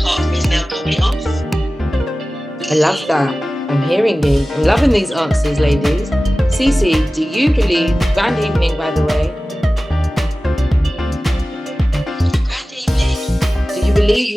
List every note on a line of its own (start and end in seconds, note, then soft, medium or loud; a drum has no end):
0.00 1.77 D#3 medium
0.00 1.77 A#3 medium
0.00 4.19 F4 medium
0.00 1.76 G4 medium
0.00 4.19 D5 medium
0.00 0.16 D5 medium
0.04 0.16 D#4 medium
0.04 0.17 G4 medium
0.17 0.46 D#2 medium
0.17 0.59 D4 loud
0.17 0.27 D#4 medium
0.17 0.59 D#4 medium
0.17 0.59 F4 loud
0.17 0.28 G4 medium
0.17 0.28 D5 medium
0.31 muted clean electric guitar stroke soft
0.44 0.62 D#3 loud
0.44 0.57 D#4 medium
0.44 0.57 G4 medium
0.44 0.57 D5 medium
0.44 finger snap loud
0.44 kick loud
0.58 muted clean electric guitar stroke soft
0.71 1.13 D4 medium
0.71 1.13 D#4 medium
0.71 1.13 G4 medium
0.71 1.22 A#4 medium
0.71 muted clean electric guitar stroke soft
0.85 0.94 D#2 medium
0.85 0.95 D#4 medium
0.85 0.95 G4 medium
0.85 0.95 D5 medium
0.98 muted clean electric guitar stroke soft
0.98 kick loud
1.12 1.24 D#4 medium
1.12 1.25 G4 medium
1.12 1.25 D5 medium
1.12 finger snap medium
1.25 1.43 D#2 loud
1.25 1.78 D4 medium
1.25 1.35 D#4 medium
1.25 1.80 D#4 medium
1.25 1.80 G4 medium
1.25 1.36 G4 medium
1.25 1.51 A4 medium
1.25 1.36 D5 medium
1.39 muted clean electric guitar stroke medium
1.52 1.61 D#3 loud
1.52 1.65 D#4 medium
1.52 1.94 G4 medium
1.52 1.65 G4 medium
1.52 1.65 D5 medium
1.52 finger snap loud
1.52 kick loud
1.66 muted clean electric guitar stroke soft
1.79 1.88 D2 loud
1.79 2.66 C4 medium
1.79 4.20 C4 medium
1.79 2.66 D4 medium
1.79 2.66 F4 medium
1.79 muted clean electric guitar stroke soft
1.93 2.02 C2 medium
1.93 2.04 F4 soft
1.93 2.00 C5 medium
1.93 2.03 C5 medium
1.93 2.03 D5 medium
2.00 2.07 A#4 medium
2.06 3.65 C5 loud
2.06 muted clean electric guitar stroke soft
2.20 2.32 F4 medium
2.20 2.33 C5 medium
2.20 2.33 D5 medium
2.33 2.43 F4 medium
2.33 2.44 C5 medium
2.33 2.44 D5 medium
2.47 muted clean electric guitar stroke medium
2.60 2.73 F4 medium
2.60 2.74 C5 medium
2.60 2.73 D5 medium
2.74 muted clean electric guitar stroke medium
2.87 muted clean electric guitar stroke soft
3.01 3.12 F4 soft
3.01 3.11 C5 medium
3.01 3.11 D5 medium
3.14 3.35 C4 medium
3.14 3.35 D4 medium
3.14 3.36 G4 loud
3.14 muted clean electric guitar stroke soft
3.28 3.40 F4 medium
3.28 3.41 C5 medium
3.28 3.41 D5 medium
3.41 3.62 C4 medium
3.41 3.62 D4 medium
3.41 3.51 F4 medium
3.41 3.63 F4 loud
3.41 3.52 C5 medium
3.41 3.52 D5 medium
3.55 muted clean electric guitar stroke medium
3.68 4.10 C4 medium
3.68 4.10 D4 medium
3.68 4.10 G4 loud
3.68 muted clean electric guitar stroke soft
3.82 3.94 F4 medium
3.82 3.95 C5 medium
3.82 3.95 D5 medium
3.95 muted clean electric guitar stroke soft
4.09 muted clean electric guitar stroke soft
4.22 4.40 C2 loud
4.22 6.37 C3 medium
4.22 6.37 G3 medium
4.22 6.37 A#3 medium
4.22 4.43 C4 medium
4.22 6.37 C4 medium
4.22 8.24 D#4 medium
4.22 4.44 D#4 medium
4.22 4.79 A#4 medium
4.22 4.44 A#4 medium
4.22 muted clean electric guitar stroke soft
4.22 kick loud
4.22 crash medium
4.36 4.48 G4 medium
4.36 4.49 A#4 medium
4.36 4.49 D#5 medium
4.36 closed hi-hat medium
4.49 4.70 C4 medium
4.49 4.71 D#4 medium
4.49 4.60 G4 medium
4.49 4.71 A#4 medium
4.49 4.60 A#4 medium
4.49 4.60 D#5 medium
4.63 4.72 C2 loud
4.63 muted clean electric guitar stroke medium
4.63 closed hi-hat medium
4.76 4.95 D#2 loud
4.76 5.39 C4 medium
4.76 5.39 D#4 medium
4.76 4.89 G4 medium
4.76 5.39 A#4 medium
4.76 4.90 A#4 medium
4.76 5.30 D#5 loud
4.76 4.89 D#5 medium
4.76 kick loud
4.76 snare medium
4.76 clap loud
4.90 muted clean electric guitar stroke medium
4.90 closed hi-hat soft
5.04 muted clean electric guitar stroke soft
5.17 5.28 G4 medium
5.17 5.27 A#4 medium
5.17 5.27 D#5 medium
5.17 closed hi-hat medium
5.31 5.87 D#5 loud
5.31 muted clean electric guitar stroke soft
5.31 kick loud
5.44 5.56 G4 medium
5.44 5.57 A#4 medium
5.44 5.57 D#5 medium
5.44 clap medium
5.44 closed hi-hat medium
5.58 5.76 C2 medium
5.58 6.20 C4 medium
5.58 6.20 D#4 medium
5.58 5.68 G4 medium
5.58 6.20 A#4 medium
5.58 5.68 A#4 medium
5.58 5.68 D#5 medium
5.71 muted clean electric guitar stroke soft
5.71 closed hi-hat medium
5.85 5.94 C3 loud
5.85 5.97 G4 medium
5.85 5.98 A#4 medium
5.85 6.13 D5 loud
5.85 5.97 D#5 medium
5.85 kick loud
5.85 snare medium
5.85 clap loud
5.98 muted clean electric guitar stroke soft
5.98 closed hi-hat medium
6.12 6.21 C2 loud
6.12 6.40 D#5 loud
6.12 muted clean electric guitar stroke soft
6.25 6.34 G1 medium
6.25 6.36 G4 soft
6.25 6.36 A#4 medium
6.25 6.35 D#5 medium
6.25 closed hi-hat medium
6.39 6.57 F1 loud
6.39 8.26 F3 medium
6.39 8.26 C4 medium
6.39 6.60 D#4 medium
6.39 6.60 F4 medium
6.39 10.40 G4 medium
6.39 8.26 A4 medium
6.39 6.60 A4 medium
6.39 6.89 C5 medium
6.39 muted clean electric guitar stroke soft
6.39 kick loud
6.52 6.64 F4 medium
6.52 6.65 A4 medium
6.52 6.65 D#5 medium
6.52 closed hi-hat medium
6.66 6.84 F1 loud
6.66 6.87 D#4 medium
6.66 6.76 F4 medium
6.66 6.87 F4 medium
6.66 6.87 A4 loud
6.66 6.76 A4 medium
6.66 6.76 D#5 medium
6.79 muted clean electric guitar stroke soft
6.79 closed hi-hat medium
6.93 7.11 G1 medium
6.93 7.55 D#4 medium
6.93 7.06 F4 medium
6.93 7.55 F4 medium
6.93 7.06 A4 loud
6.93 7.70 C5 medium
6.93 7.55 C5 medium
6.93 7.05 D#5 medium
6.93 kick loud
6.93 snare medium
6.93 clap loud
7.06 muted clean electric guitar stroke soft
7.06 closed hi-hat soft
7.20 muted clean electric guitar stroke soft
7.33 7.44 F4 medium
7.33 7.44 A4 medium
7.33 7.43 D#5 medium
7.33 closed hi-hat medium
7.47 muted clean electric guitar stroke soft
7.47 kick loud
7.60 7.69 A1 medium
7.60 7.73 F4 medium
7.60 7.74 A4 medium
7.60 7.73 D#5 medium
7.60 clap medium
7.60 closed hi-hat medium
7.74 8.27 D#4 medium
7.74 7.84 F4 medium
7.74 8.28 F4 medium
7.74 7.84 A4 medium
7.74 8.28 C5 loud
7.74 7.85 D#5 medium
7.87 7.97 G1 medium
7.87 muted clean electric guitar stroke medium
7.87 closed hi-hat medium
8.01 8.19 F1 medium
8.01 8.14 F4 medium
8.01 8.14 A4 medium
8.01 8.13 D#5 loud
8.01 kick loud
8.01 snare medium
8.01 clap loud
8.15 muted clean electric guitar stroke soft
8.15 closed hi-hat medium
8.28 8.63 D#2 loud
8.28 10.42 D#3 medium
8.28 10.42 A#3 medium
8.28 8.71 D4 loud
8.28 8.71 D#4 medium
8.28 12.30 F4 medium
8.28 8.72 G4 loud
8.28 muted clean electric guitar stroke soft
8.41 8.52 G4 soft
8.41 8.52 A#4 medium
8.41 8.52 D5 medium
8.41 closed hi-hat medium
8.55 9.11 A#4 medium
8.55 muted clean electric guitar stroke soft
8.55 kick loud
8.69 8.81 G4 medium
8.69 8.82 A#4 medium
8.69 8.81 D5 medium
8.69 closed hi-hat medium
8.82 9.03 D4 medium
8.82 9.03 D#4 medium
8.82 8.92 G4 medium
8.82 9.03 G4 loud
8.82 8.92 A#4 medium
8.82 8.93 D5 medium
8.96 9.05 D#2 loud
8.96 muted clean electric guitar stroke soft
8.96 closed hi-hat medium
9.09 9.27 D2 medium
9.09 9.71 A#3 medium
9.09 9.71 D#4 medium
9.09 9.22 G4 medium
9.09 9.71 A4 medium
9.09 9.22 A#4 medium
9.09 9.21 D5 loud
9.09 9.62 D#5 loud
9.09 kick loud
9.09 snare medium
9.09 clap loud
9.23 muted clean electric guitar stroke medium
9.23 closed hi-hat soft
9.36 muted clean electric guitar stroke soft
9.50 9.60 G4 soft
9.50 9.60 A#4 medium
9.50 9.60 D5 medium
9.50 closed hi-hat medium
9.63 10.14 D#5 loud
9.63 muted clean electric guitar stroke soft
9.63 kick loud
9.77 9.89 G4 medium
9.77 9.90 A#4 medium
9.77 9.89 D5 medium
9.77 clap medium
9.77 closed hi-hat soft
9.90 10.08 D#2 medium
9.90 10.43 D4 medium
9.90 10.44 D#4 medium
9.90 10.00 G4 medium
9.90 10.45 G4 medium
9.90 10.01 A#4 medium
9.90 10.01 D5 medium
10.04 muted clean electric guitar stroke soft
10.04 closed hi-hat medium
10.17 10.26 D#3 medium
10.17 10.30 G4 medium
10.17 10.30 A#4 medium
10.17 10.45 D5 loud
10.17 10.30 D5 medium
10.17 kick loud
10.17 snare medium
10.17 clap loud
10.31 muted clean electric guitar stroke soft
10.31 closed hi-hat medium
10.44 10.53 D2 loud
10.44 10.88 C4 medium
10.44 12.32 C4 medium
10.44 10.88 D4 medium
10.44 10.88 F4 medium
10.44 11.49 C5 medium
10.44 muted clean electric guitar stroke soft
10.58 10.67 C2 medium
10.58 10.68 F4 medium
10.58 10.68 C5 medium
10.58 10.68 D5 medium
10.58 closed hi-hat medium
10.71 10.89 D2 loud
10.71 muted clean electric guitar stroke soft
10.71 kick loud
10.85 10.97 F4 medium
10.85 10.98 C5 medium
10.85 10.97 D5 medium
10.85 closed hi-hat medium
10.98 11.16 D2 medium
10.98 11.19 C4 medium
10.98 11.19 D4 medium
10.98 11.08 F4 medium
10.98 11.19 F4 loud
10.98 11.09 C5 medium
10.98 11.09 D5 medium
11.12 muted clean electric guitar stroke medium
11.12 closed hi-hat medium
11.25 11.43 C2 medium
11.25 11.87 C4 medium
11.25 11.87 D4 medium
11.25 11.38 F4 medium
11.25 11.88 F4 loud
11.25 11.38 C5 medium
11.25 11.38 D5 loud
11.25 kick loud
11.25 snare medium
11.25 clap loud
11.39 muted clean electric guitar stroke soft
11.39 closed hi-hat soft
11.52 muted clean electric guitar stroke medium
11.66 11.76 F4 soft
11.66 11.76 C5 medium
11.66 11.76 D5 medium
11.66 closed hi-hat medium
11.79 muted clean electric guitar stroke medium
11.79 kick loud
11.93 12.02 D2 medium
11.93 12.05 F4 medium
11.93 12.06 C5 medium
11.93 12.06 D5 medium
11.93 clap medium
11.93 closed hi-hat medium
12.06 12.34 C4 medium
12.06 12.34 D4 medium
12.06 12.16 F4 medium
12.06 12.34 F4 loud
12.06 12.17 C5 medium
12.06 12.17 D5 medium
12.20 12.29 F2 medium
12.20 muted clean electric guitar stroke medium
12.20 closed hi-hat medium
12.34 kick loud
12.34 snare medium
12.87 13.14 C2 loud
12.87 14.16 C3 medium
12.87 14.16 G3 medium
12.87 14.16 A#3 medium
12.87 13.39 C4 medium
12.87 14.16 C4 medium
12.87 13.39 D#4 medium
12.87 14.16 D#4 medium
12.87 13.39 A#4 loud
12.87 muted clean electric guitar stroke soft
12.87 kick loud
12.87 closed hi-hat medium
12.87 crash loud
12.87 tambourine medium
13.01 13.13 G4 medium
13.01 13.14 A#4 medium
13.01 13.14 D#5 medium
13.14 13.24 G4 medium
13.14 13.25 A#4 medium
13.14 13.25 D#5 medium
13.14 open hi-hat medium
13.14 tambourine soft
13.28 13.37 A#1 medium
13.28 muted clean electric guitar stroke medium
13.41 13.54 G4 medium
13.41 13.55 A#4 medium
13.41 13.54 D#5 medium
13.41 kick loud
13.41 snare medium
13.41 clap loud
13.41 closed hi-hat medium
13.41 tambourine medium
13.55 13.64 C2 medium
13.55 14.07 C4 medium
13.55 14.07 D#4 medium
13.55 14.07 G4 medium
13.55 muted clean electric guitar stroke soft
13.69 13.97 D5 medium
13.69 muted clean electric guitar stroke soft
13.69 open hi-hat medium
13.69 tambourine soft
13.82 14.00 C2 medium
13.82 13.93 G4 medium
13.82 13.92 A#4 medium
13.82 13.92 D#5 medium
13.96 14.16 D#5 loud
13.96 muted clean electric guitar stroke soft
13.96 kick loud
13.96 closed hi-hat medium
13.96 tambourine soft
14.09 14.16 G4 medium
14.09 14.16 A#4 medium
14.09 14.16 D#5 medium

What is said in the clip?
part of me is now dropping off. I love that. I'm hearing you. I'm loving these answers, ladies. Cece, do you believe, grand evening, by the way. Grand evening. Do you believe